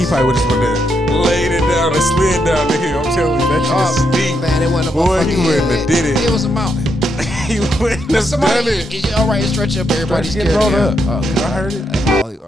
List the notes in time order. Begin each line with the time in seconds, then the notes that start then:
Already playing: A#2 A#3 D4 G#4 C5 D5
0.14 G#1 B4, closed hi-hat
0.37 kick, snare
0.49 A1 A2 A3 D4 G4, kick, closed hi-hat
0.54 B4
0.74 snare
0.88 A4, closed hi-hat
1.08 A2 A3 D4 G4, kick
1.12 B4
1.24 B1, snare, closed hi-hat
1.44 closed hi-hat
1.57 C2 A2 A3 D4 G4, kick, open hi-hat
1.62 B4
1.77 closed hi-hat
1.91 D3 A3 D5, closed hi-hat
1.95 D2 E4 F4 C5
2.17 kick
2.31 A1 A4, kick, closed hi-hat
2.55 A4, snare
2.69 snare, closed hi-hat
2.91 C2
3.04 B1 F4, closed hi-hat
3.38 C2 C3 C4 D4 E4 C5, closed hi-hat
3.42 C5
3.63 snare
3.78 muted fingered electric bass stroke, closed hi-hat
3.97 C3 C4 D4 E4, kick
4.01 C5
4.12 snare, closed hi-hat
4.32 closed hi-hat
4.47 C2 C3 C4 D4 E4, kick, open hi-hat
4.52 C5
4.67 closed hi-hat
4.82 F1, closed hi-hat
5.06 kick
5.19 A1 F3 C4 E4, closed hi-hat
5.23 G4 A4
5.43 snare
5.56 A#1 A#2 A#3 D4 G#4
5.60 C5
5.93 A1, snare
6.16 snare
6.28 A#1 D3 G#3 C4, kick, closed hi-hat
6.67 closed hi-hat
6.86 kick
7.02 snare, closed hi-hat
7.36 D2, open hi-hat
7.56 closed hi-hat
7.60 snare
7.71 kick, closed hi-hat
8.09 D2, closed hi-hat
8.46 snare, closed hi-hat
8.69 A#1
8.80 closed hi-hat
9.04 A1, kick, snare
9.16 A#1 D3 G#3 C4, kick, closed hi-hat
9.40 snare
9.54 closed hi-hat
9.75 closed hi-hat
9.89 snare, closed hi-hat
10.24 closed hi-hat
10.28 C2
10.46 kick, snare
10.61 D3 G#3 C4, closed hi-hat
10.98 C2, kick, closed hi-hat
11.22 snare
11.36 A#1, snare, closed hi-hat
11.70 closed hi-hat
11.94 G#1, kick, snare
12.06 A1 A2 G3 A3 D4 G4, kick, crash
12.11 B4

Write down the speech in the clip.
he probably would have would have laid it down and slid down the hill. I'm telling you, that shit Oh, is steep. Man, it wasn't a Boy, motherfucking he hill. wouldn't have did it. It was a mountain. he wouldn't have Somebody, done it. is it all right to stretch up? Everybody's getting scared of him. up. Oh, 'cause Mm, I heard it. Am I, all right.